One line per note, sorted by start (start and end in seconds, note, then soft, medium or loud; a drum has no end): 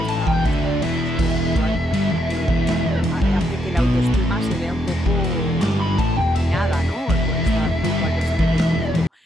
0.00 0.23 A1 loud
0.00 0.25 A2 loud
0.00 0.26 A3 loud
0.08 0.26 A5 loud
0.08 ride medium
0.26 0.44 E1 medium
0.26 0.44 E2 medium
0.26 0.44 E3 medium
0.26 0.45 G5 medium
0.26 kick loud
0.45 0.79 D2 loud
0.45 0.81 D3 medium
0.45 0.81 D4 loud
0.45 0.63 E5 loud
0.45 kick loud
0.45 ride medium
0.64 0.82 D5 medium
0.81 1.17 E1 loud
0.81 1.17 E2 medium
0.81 1.18 E3 medium
0.81 2.99 E5 loud
0.81 ride medium
1.19 1.53 E1 loud
1.19 1.54 E2 loud
1.19 1.55 E3 loud
1.19 kick loud
1.19 crash loud
1.56 1.73 A1 medium
1.56 1.73 A2 medium
1.56 1.73 A3 loud
1.56 kick loud
1.56 ride medium
1.74 1.92 E1 medium
1.74 1.92 E2 medium
1.93 2.10 G1 loud
1.93 2.10 G2 loud
1.93 2.10 G3 loud
1.93 ride loud
2.11 2.46 E1 medium
2.11 2.40 E2 medium
2.30 snare soft
2.30 ride medium
2.48 2.82 E1 medium
2.48 2.84 E2 medium
2.48 2.84 E3 loud
2.48 kick loud
2.67 snare loud
2.67 ride loud
2.85 3.02 E1 medium
2.85 3.02 E2 medium
3.03 3.20 E1 medium
3.03 3.21 E2 medium
3.03 ride medium
3.21 3.39 G1 medium
3.21 3.39 G2 medium
3.21 3.39 G3 medium
3.21 kick loud
3.40 3.74 E1 medium
3.40 3.69 E2 medium
3.40 ride loud
3.77 4.11 B1 medium
3.77 4.13 B2 medium
3.77 4.13 B3 medium
3.77 kick loud
3.77 ride medium
4.14 4.48 A1 loud
4.14 4.50 A2 loud
4.14 4.50 A3 loud
4.14 kick loud
4.14 ride loud
4.50 4.85 E1 medium
4.50 4.80 E2 medium
4.50 ride medium
4.87 5.05 E1 medium
4.87 5.05 E2 medium
4.87 ride loud
5.06 5.58 E1 loud
5.06 5.60 E2 medium
5.06 5.61 E3 loud
5.06 kick loud
5.24 ride medium
5.61 5.96 G1 loud
5.61 5.97 G2 loud
5.61 5.98 G3 loud
5.61 5.79 D6 loud
5.61 snare loud
5.61 ride loud
5.80 5.98 B5 medium
5.98 6.16 A1 loud
5.98 6.16 A2 loud
5.98 6.16 A3 loud
5.98 6.17 A5 medium
5.98 kick loud
5.98 ride medium
6.17 6.51 E1 medium
6.17 6.46 E2 medium
6.17 6.35 G5 medium
6.35 6.53 E5 medium
6.35 ride loud
6.53 6.88 E1 medium
6.53 6.83 E2 medium
6.53 6.71 D5 medium
6.72 8.90 E5 loud
6.72 ride medium
7.08 7.44 E1 loud
7.08 7.44 E2 loud
7.08 7.45 E3 loud
7.08 kick loud
7.08 ride loud
7.46 7.64 A1 loud
7.46 7.64 A2 medium
7.46 7.64 A3 loud
7.46 kick loud
7.46 ride medium
7.64 7.82 E1 medium
7.64 7.83 E2 medium
7.83 8.00 G1 medium
7.83 8.01 G2 loud
7.83 8.01 G3 loud
7.83 ride loud
8.02 8.36 E1 medium
8.02 8.31 E2 medium
8.21 snare soft
8.21 ride medium
8.39 8.73 E1 loud
8.39 8.74 E2 medium
8.39 8.75 E3 loud
8.39 kick loud
8.58 snare loud
8.58 ride loud
8.75 8.93 E1 medium
8.75 8.93 E2 medium
8.94 9.07 E1 medium
8.94 9.07 E2 medium
8.94 ride medium